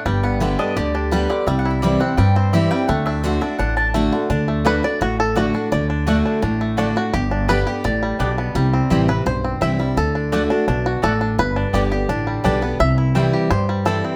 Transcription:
<<
  \new Staff \with { instrumentName = "Mandolin" } { \time 4/4 \key d \mixolydian \tempo 4 = 169 g''8 fis''8 e''8 ees''8 d''8 g'8 b'8 d''8 | \tuplet 3/2 { e''8 fis''8 e''8 } d''8 fis''8 g''8 c''8 e''8 g''8 | fis''8 e''8 c''8 e''8 fis''8 a''8 r4 | r4 <a fis' d'' fis''>16 r4. r16 <a fis' d'' fis''>16 r8. |
r4 <a fis' d'' fis''>16 r4. r16 <a fis' d'' fis''>16 r8. | r4 <b g' d'' g''>16 r4. r16 <b g' d'' g''>16 r8. | r4 <c' e' c'' g''>16 r4. r16 <c' e' c'' g''>16 r8. | r4 <a fis' d'' fis''>16 r4. r16 <a fis' d'' fis''>16 r8. |
r4 <b g' d'' g''>16 r4. r16 <b g' d'' g''>16 r8. | r4 <c' e' c'' g''>16 r4. r16 <c' e' c'' g''>16 r8. | }
  \new Staff \with { instrumentName = "Five-string banjo" } { \time 4/4 \key d \mixolydian << { r1 | r1 | r1 | r4 b'8 d''8 fis'8 a'8 fis'4 |
d''2~ d''8 r4 fis'8 | g'4 b'4 d''4 r4 | r4. b'8 c''4 e''4 | a'4 r4. fis'8 a'4 |
b'4 g'8 r2 r8 | e''2 c''4 a'8 r8 | } \\ { g8 b8 d8 d'8 g'8 d'8 g8 d8 | g8 e'8 g8 c'8 g8 c'8 g'8 g8 | a8 d'8 d8 d'8 d'8 d'8 a8 d8 | d'8 a4. r4. d'8~ |
d'8 d'8 a8 d'8 d'8 a8 d'4 | r8 d'4 g'4 g8 d'8 b8 | g8 c'8 g'4. c'4 g8 | r8 d'8 a8 d'8 d'4. d'8 |
r8 d'4 g'8 d'8 g8 d'8 b8 | r8 e'8 g8 g'4 g4 c'8 | } >> }
  \new Staff \with { instrumentName = "Steel-string acoustic guitar" } { \time 4/4 \key d \mixolydian << { r4 <d g b g'>8 <b g'>8 r4 <d g b g'>8 <b g'>8 | r4 <e g c' e'>8 <c' e'>8 r4 <e g c' e'>8 <c' e'>8 | r4 <d a d' fis'>8 <d' fis'>8 r4 <d a d' fis'>8 <d' fis'>8 | r4 <d a d' fis'>8 <d' fis'>8 r4 <d a d' fis'>8 <d' fis'>8 |
r4 <d a d' fis'>4 r4 <d a d' fis'>8 <d' fis'>8 | r4 <d g b g'>8 <b g'>8 r2 | r4 <e g c' e'>8 <c' e'>8 r4 <e g c' e'>8 <c' e'>8 | r4 <d a d' fis'>8 <d' fis'>8 r2 |
r4 <d g b g'>8 <b g'>8 r4 <d g b g'>8 <b g'>8 | r4 <e g c' e'>4 r4 <e g c' e'>4 | } \\ { g,2 d2 | c2 g,2 | d2 a,2 | d2 a,2 |
d2 a,2 | g,2 a,4 b,4 | c2 g,2 | d2 b,4 a,4 |
g,2 d2 | c2 g,2 | } >> }
  \new Staff \with { instrumentName = "Upright bass" } { \clef bass \time 4/4 \key d \mixolydian g,,2 d,2 | c,2 g,2 | d,2 a,,2 | d,2 a,,2 |
d,2 a,,2 | g,,2 a,,4 b,,4 | c,4 a,,4 b,,4 c,4 | d,2 b,,4 a,,4 |
g,,4 g,,4 a,,4 b,,4 | c,2 g,2 | }
>>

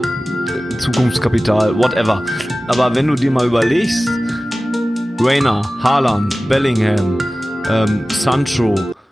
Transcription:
<<
  \new Staff \with { instrumentName = "Synth bell" } { \time 4/4 \key f \major \tempo 4 = 134 f'''4 g'''2 r4 | f'''4 g'''2 r4 | a'''4 f'''2 r4 | d'''4 e'''2 r4 |
f'''4 g'''2 r4 | }
  \new Staff \with { instrumentName = "Synth pluck" } { \time 4/4 \key f \major <f' e'''>4 a'4 e'''8 a'4 e'''8 | a''4. a''2~ a''8 | a'4 bes'4 a''8 bes'4 a''8 | e'''4. e'''2~ e'''8 |
f'4 a'4 e'''8 a'4 e'''8 | }
  \new Staff \with { instrumentName = "Ambient pad" } { \time 4/4 \key f \major <f c' f' g' a'>1 | <f bes d'>1~ | <f bes d'>1 | <f c' f' g' a'>1~ |
<f c' f' g' a'>1 | }
  \new Staff \with { instrumentName = "808-style bass" } { \clef bass \time 4/4 \key f \major f,,4 f,,8 c,4 f,,8 f,,4 | bes,,4. bes,,4 bes,,4. | bes,,4 bes,,8 bes,,8 r2 | f,,4 r8 f,,4 f,,4. |
f,,4 f,,8 c,4 f,,8 f,,4 | }
  \new DrumStaff \with { instrumentName = "Drums" } \drummode { \time 4/4 <hh bd>8 hh8 hh8 <hh bd>8 <hh sn>8 <hh bd>8 <hh bd>8 hh8 | <hh bd>8 hh8 hh8 <hh bd>8 <hh sn>8 <hh bd>8 hh8 hh8 | <hh bd>8 hh8 hh8 <hh bd>8 <hh sn>8 hh8 hh8 hh32 hh32 hh32 hh32 | <hh bd>8 hh8 hh8 <hh bd>8 <hh sn>8 <hh bd>8 hh8 hh8 |
<hh bd>8 hh8 hh8 <hh bd>8 <hh sn>8 <hh bd>8 <hh bd>8 hh8 | }
>>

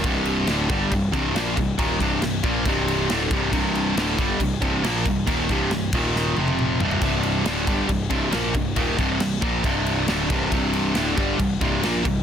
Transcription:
<<
  \new Staff \with { instrumentName = "Distorted electric guitar" } { \clef bass \time 4/4 \key c \minor \tempo 4 = 137 <c, g, c>4 <d, a, d>8 <g, d g>8 <c, g,>8 <c, g, c>8 <bes, f bes>8 <c, g,>8 | <ees, bes, ees>8 <c, g, c>8 <c, g,>8 <bes, f bes>8 <c, g, c>4 <d, a, d>8 <c, g, c>8 | <c, g, c>4 <d, a, d>8 <g, d g>8 <c, g,>8 <c, g, c>8 <bes, f bes>8 <c, g,>8 | <ees, bes, ees>8 <c, g, c>8 <c, g,>8 <ees, bes, ees>4 <f, c f>4 <c, g, c>8 |
<c, g, c>4 <d, a, d>8 <g, d g>8 <c, g,>8 <c, g, c>8 <bes, f bes>8 <c, g,>8 | <ees, bes, ees>8 <c, g, c>8 <c, g,>8 <bes, f bes>8 <c, g, c>4 <d, a, d>8 <c, g, c>8 | <c, g, c>4 <d, a, d>8 <g, d g>8 <c, g,>8 <c, g, c>8 <bes, f bes>8 <c, g,>8 | }
  \new Staff \with { instrumentName = "Picked electric bass" } { \clef bass \time 4/4 \key c \minor c,,4 d,,8 g,,8 c,,8 c,,8 bes,,8 c,,8 | ees,,8 c,,8 c,,8 bes,,8 c,,4 d,,8 c,,8 | c,,4 d,,8 g,,8 c,,8 c,,8 bes,,8 c,,8 | ees,,8 c,,8 c,,8 ees,,4 f,,4 c,,8 |
c,,4 d,,8 g,,8 c,,8 c,,8 bes,,8 c,,8 | ees,,8 c,,8 c,,8 bes,,8 c,,4 d,,8 c,,8 | c,,4 d,,8 g,,8 c,,8 c,,8 bes,,8 c,,8 | }
  \new DrumStaff \with { instrumentName = "Drums" } \drummode { \time 4/4 <cymc bd>8 cymc8 <cymc sn>8 <cymc bd>8 <cymc bd>8 <cymc bd>8 <cymc sn>8 <cymc bd>8 | <cymc bd>8 <cymc bd>8 <cymc sn>8 <cymc bd>8 <cymc bd>8 cymc8 <cymc sn>8 <cymc bd>8 | <cymc bd>8 cymc8 <cymc sn>8 <cymc bd>8 <cymc bd>8 <cymc bd>8 <cymc sn>8 <cymc bd>8 | <cymc bd>8 <cymc bd>8 <cymc sn>8 <cymc bd>8 sn8 tommh16 tommh16 toml8 tomfh16 tomfh16 |
<cymc bd>8 cymc8 <cymc sn>8 <cymc bd>8 <cymc bd>8 <cymc bd>8 <cymc sn>8 <cymc bd>8 | <cymc bd>8 <cymc bd>8 <cymc sn>8 <cymc bd>8 <cymc bd>8 cymc8 <cymc sn>8 <cymc bd>8 | <cymc bd>8 cymc8 <cymc sn>8 <cymc bd>8 <cymc bd>8 <cymc bd>8 <cymc sn>8 <cymc bd>8 | }
>>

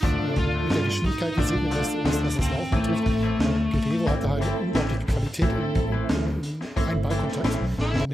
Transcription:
<<
  \new Staff \with { instrumentName = "String section" } { \time 4/4 \key a \minor \tempo 4 = 89 <d' f' a'>4 r4. <d' f' a'>8 r8 <d' f' a'>16 r16 | <c' e' a'>4 r4. <c' e' a'>8 r8 <c' e' a'>16 r16 | <c' e' a'>4 r4. <c' e' a'>8 r8 <c' e' a'>16 r16 | }
  \new Staff \with { instrumentName = "Lead electric guitar" } { \time 4/4 \key a \minor d'8 f'8 f'8 dis'8 d'4. c'8 | a2 r2 | r2. r8 e'8 | }
  \new Staff \with { instrumentName = "Tonewheel organ" } { \time 4/4 \key a \minor <a d' f'>4. r8 <a d' f'>4. r8 | <a c' e'>4. r8 <a c' e'>4. r8 | <a c' e'>4. r8 <a c' e'>4. r8 | }
  \new Staff \with { instrumentName = "Clean electric guitar" } { \time 4/4 \key a \minor <d f a d'>16 r8 <f a d'>16 r4 <d f a d'>16 r16 <d f a d'>16 r16 <d f a d'>16 r8. | <a, e c' e'>16 r8 <e c' e'>16 r4 <a, e c' e'>16 r16 <a, e c' e'>16 r16 <a, e c' e'>16 r8. | <a, e c' e'>16 r8 <e c' e'>16 r4 <a, e c' e'>16 r16 <a, e c' e'>16 r16 <a, e c' e'>16 r8. | }
  \new Staff \with { instrumentName = "Fingered electric bass" } { \clef bass \time 4/4 \key a \minor d,16 r16 d,8 g,8 r8. c,8 r16 d,8 d,16 r16 | a,,16 r16 a,,8 d,8 r8. g,,8 r16 a,,8 a,,16 r16 | a,,16 r16 a,,8 d,8 r8. g,,8 r16 a,,16 b,,16 a,,16 g,,16 | }
  \new DrumStaff \with { instrumentName = "Drums" } \drummode { \time 4/4 <hh bd>8 <hh bd sn>8 <hh sn>8 <hho bd>8 <hh bd>8 hh8 <hh sn>16 sn16 <hho bd>8 | <hh bd>8 <hh bd>8 <hh sn>8 <hho bd>8 <hh bd>8 hh8 <hh sn>8 <hho bd>8 | <hh bd>8 <hh bd>8 <hh sn>8 hh16 sn16 <hh bd>8 hh16 sn16 <hh sn>8 sn16 sn16 | }
>>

